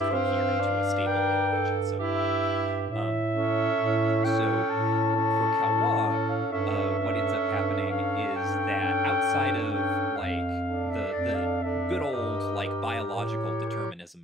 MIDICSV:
0, 0, Header, 1, 5, 480
1, 0, Start_track
1, 0, Tempo, 936037
1, 1024, Tempo, 909091
1, 1498, Time_signature, 4, 2, 24, 8
1, 5344, Tempo, 972447
1, 6304, Tempo, 1022147
1, 6784, Tempo, 1083032
1, 7134, End_track
2, 0, Start_track
2, 0, Title_t, "Clarinet"
2, 0, Program_c, 0, 71
2, 0, Note_on_c, 0, 76, 93
2, 65, Note_on_c, 0, 77, 96
2, 72, Note_off_c, 0, 76, 0
2, 547, Note_on_c, 0, 79, 105
2, 555, Note_off_c, 0, 77, 0
2, 888, Note_off_c, 0, 79, 0
2, 1026, Note_on_c, 0, 76, 96
2, 1478, Note_off_c, 0, 76, 0
2, 1506, Note_on_c, 0, 76, 98
2, 2209, Note_on_c, 0, 79, 82
2, 2217, Note_off_c, 0, 76, 0
2, 2449, Note_on_c, 0, 81, 97
2, 2457, Note_off_c, 0, 79, 0
2, 3288, Note_off_c, 0, 81, 0
2, 3292, Note_on_c, 0, 77, 69
2, 3410, Note_off_c, 0, 77, 0
2, 3413, Note_on_c, 0, 76, 95
2, 4128, Note_off_c, 0, 76, 0
2, 4141, Note_on_c, 0, 77, 82
2, 4377, Note_off_c, 0, 77, 0
2, 4382, Note_on_c, 0, 79, 98
2, 5009, Note_off_c, 0, 79, 0
2, 5098, Note_on_c, 0, 79, 82
2, 5335, Note_on_c, 0, 77, 73
2, 5343, Note_off_c, 0, 79, 0
2, 5698, Note_on_c, 0, 76, 68
2, 5706, Note_off_c, 0, 77, 0
2, 5809, Note_on_c, 0, 74, 77
2, 5816, Note_off_c, 0, 76, 0
2, 5920, Note_on_c, 0, 77, 73
2, 5927, Note_off_c, 0, 74, 0
2, 6055, Note_on_c, 0, 76, 73
2, 6062, Note_off_c, 0, 77, 0
2, 6303, Note_on_c, 0, 75, 71
2, 6310, Note_off_c, 0, 76, 0
2, 6642, Note_off_c, 0, 75, 0
2, 6789, Note_on_c, 0, 73, 70
2, 7134, Note_off_c, 0, 73, 0
2, 7134, End_track
3, 0, Start_track
3, 0, Title_t, "Alto saxophone"
3, 0, Program_c, 1, 65
3, 0, Note_on_c, 1, 67, 64
3, 55, Note_on_c, 1, 72, 65
3, 62, Note_off_c, 1, 67, 0
3, 401, Note_off_c, 1, 72, 0
3, 539, Note_on_c, 1, 70, 71
3, 780, Note_on_c, 1, 69, 63
3, 788, Note_off_c, 1, 70, 0
3, 1017, Note_off_c, 1, 69, 0
3, 1021, Note_on_c, 1, 67, 62
3, 1486, Note_off_c, 1, 67, 0
3, 1739, Note_on_c, 1, 69, 59
3, 2208, Note_off_c, 1, 69, 0
3, 2223, Note_on_c, 1, 69, 58
3, 2684, Note_off_c, 1, 69, 0
3, 2687, Note_on_c, 1, 69, 52
3, 3163, Note_off_c, 1, 69, 0
3, 3178, Note_on_c, 1, 69, 50
3, 3412, Note_off_c, 1, 69, 0
3, 3415, Note_on_c, 1, 69, 51
3, 3652, Note_off_c, 1, 69, 0
3, 3660, Note_on_c, 1, 69, 54
3, 4136, Note_off_c, 1, 69, 0
3, 4144, Note_on_c, 1, 69, 50
3, 4613, Note_off_c, 1, 69, 0
3, 4622, Note_on_c, 1, 69, 54
3, 5093, Note_off_c, 1, 69, 0
3, 5105, Note_on_c, 1, 69, 50
3, 5340, Note_off_c, 1, 69, 0
3, 5575, Note_on_c, 1, 69, 45
3, 6048, Note_off_c, 1, 69, 0
3, 6060, Note_on_c, 1, 69, 46
3, 6300, Note_off_c, 1, 69, 0
3, 6302, Note_on_c, 1, 70, 46
3, 6535, Note_off_c, 1, 70, 0
3, 6539, Note_on_c, 1, 70, 42
3, 6778, Note_off_c, 1, 70, 0
3, 6781, Note_on_c, 1, 70, 37
3, 7015, Note_off_c, 1, 70, 0
3, 7019, Note_on_c, 1, 70, 39
3, 7134, Note_off_c, 1, 70, 0
3, 7134, End_track
4, 0, Start_track
4, 0, Title_t, "Tenor saxophone"
4, 0, Program_c, 2, 66
4, 0, Note_on_c, 2, 64, 54
4, 65, Note_on_c, 2, 60, 68
4, 73, Note_off_c, 2, 64, 0
4, 306, Note_on_c, 2, 62, 62
4, 314, Note_off_c, 2, 60, 0
4, 887, Note_off_c, 2, 62, 0
4, 1025, Note_on_c, 2, 64, 64
4, 1477, Note_off_c, 2, 64, 0
4, 1729, Note_on_c, 2, 61, 63
4, 2203, Note_off_c, 2, 61, 0
4, 2215, Note_on_c, 2, 61, 60
4, 2682, Note_off_c, 2, 61, 0
4, 2691, Note_on_c, 2, 61, 59
4, 3165, Note_off_c, 2, 61, 0
4, 3175, Note_on_c, 2, 61, 53
4, 3410, Note_off_c, 2, 61, 0
4, 3413, Note_on_c, 2, 61, 53
4, 3651, Note_off_c, 2, 61, 0
4, 3657, Note_on_c, 2, 61, 59
4, 4134, Note_off_c, 2, 61, 0
4, 4141, Note_on_c, 2, 61, 50
4, 4611, Note_off_c, 2, 61, 0
4, 4627, Note_on_c, 2, 61, 46
4, 5095, Note_off_c, 2, 61, 0
4, 5105, Note_on_c, 2, 61, 49
4, 5340, Note_off_c, 2, 61, 0
4, 5576, Note_on_c, 2, 62, 51
4, 6049, Note_off_c, 2, 62, 0
4, 6062, Note_on_c, 2, 62, 45
4, 6301, Note_off_c, 2, 62, 0
4, 6304, Note_on_c, 2, 67, 39
4, 6536, Note_off_c, 2, 67, 0
4, 6542, Note_on_c, 2, 67, 35
4, 6779, Note_off_c, 2, 67, 0
4, 6788, Note_on_c, 2, 67, 39
4, 7019, Note_off_c, 2, 67, 0
4, 7023, Note_on_c, 2, 67, 37
4, 7134, Note_off_c, 2, 67, 0
4, 7134, End_track
5, 0, Start_track
5, 0, Title_t, "Bass clarinet"
5, 0, Program_c, 3, 71
5, 0, Note_on_c, 3, 43, 66
5, 1475, Note_off_c, 3, 43, 0
5, 1497, Note_on_c, 3, 45, 70
5, 1918, Note_off_c, 3, 45, 0
5, 1976, Note_on_c, 3, 45, 79
5, 2396, Note_off_c, 3, 45, 0
5, 2455, Note_on_c, 3, 45, 69
5, 2877, Note_off_c, 3, 45, 0
5, 2937, Note_on_c, 3, 45, 62
5, 3362, Note_off_c, 3, 45, 0
5, 3418, Note_on_c, 3, 43, 68
5, 3843, Note_off_c, 3, 43, 0
5, 3899, Note_on_c, 3, 43, 66
5, 4327, Note_off_c, 3, 43, 0
5, 4384, Note_on_c, 3, 43, 58
5, 4806, Note_off_c, 3, 43, 0
5, 4861, Note_on_c, 3, 43, 60
5, 5285, Note_off_c, 3, 43, 0
5, 5344, Note_on_c, 3, 41, 60
5, 5761, Note_off_c, 3, 41, 0
5, 5818, Note_on_c, 3, 41, 59
5, 6247, Note_off_c, 3, 41, 0
5, 6306, Note_on_c, 3, 43, 54
5, 6727, Note_off_c, 3, 43, 0
5, 6784, Note_on_c, 3, 45, 51
5, 7134, Note_off_c, 3, 45, 0
5, 7134, End_track
0, 0, End_of_file